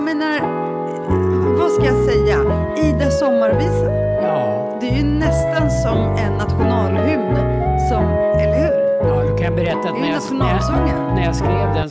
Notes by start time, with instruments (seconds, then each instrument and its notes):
Already playing: felt piano E3 B3 D#4 E4 F#4 G#4 B4, soft synth lead G#4
0.38 felt piano E3 B3 D4 F#4
0.43 felt piano G#4
1.07 fingered electric bass F#2, felt piano F#3 C#4 E4 G#4
1.11 soft synth lead F#4, felt piano A4
1.42 felt piano F#3 C#4 E4 G#4, soft synth lead G#4
1.47 felt piano B4
1.76 fingered electric bass B1, felt piano B2 F#3 A3 C#4
1.80 felt piano D#4 G#4
2.13 fingered electric bass C#2
2.45 fingered electric bass E2, felt piano G#3 E4 F#4 G#4
2.49 soft synth lead D#5, felt piano D#5
2.68 muted fingered electric bass stroke
2.82 fingered electric bass D#2
3.04 soft synth lead C#5
3.48 fingered electric bass G#1, felt piano G#3 D#4 F#4 B4
3.53 soft synth lead B4, felt piano G#5
3.87 soft synth lead D#5
4.18 felt piano G#3 D#4 F#4 A4
4.23 felt piano F#5
4.28 felt piano B4
4.90 fingered electric bass B1
5.21 fingered electric bass C#2, felt piano C#3 C#4 E4, soft synth lead E5
5.25 felt piano B4 E5
5.44 muted fingered electric bass stroke
5.59 fingered electric bass B1
5.90 fingered electric bass G1, felt piano G3 D4 A4 A#4
5.95 felt piano F4
6.48 fingered electric bass F1
6.58 fingered electric bass F#2, felt piano F#3 C#4 G#4
6.63 felt piano A4 E5
6.93 felt piano F#3 C#4 G#4 A4
6.98 felt piano D#5
7.27 fingered electric bass B1, felt piano B2 F#3 C#4 G#4
7.32 felt piano A4 D5
7.39 felt piano D#5
7.60 soft synth lead F5
7.65 fingered electric bass C#2, soft synth lead F#5
7.96 fingered electric bass E2, felt piano G#3 E4 F#4 G#4, soft synth lead D#5
8.01 felt piano D#5
8.19 muted fingered electric bass stroke
8.34 fingered electric bass D#2
8.68 soft synth lead C#5
9.00 fingered electric bass G#1, felt piano G#3 D#4 F#4 B4, soft synth lead B4
9.05 felt piano G#5
9.69 felt piano G#3 D#4 F#4 B4
9.74 felt piano B5
10.06 felt piano B5
10.40 fingered electric bass B1, felt piano D#5 C#6
10.60 felt piano E5 D#6
10.72 fingered electric bass C#2, felt piano C#3 C#4 D#4 B4 F#5
10.77 felt piano D#5
10.81 felt piano E4
10.95 muted fingered electric bass stroke
11.09 fingered electric bass B1, felt piano G#5
11.41 fingered electric bass G1, felt piano G3 D4 A4 A#4 A#5
11.46 felt piano F5
11.63 felt piano G5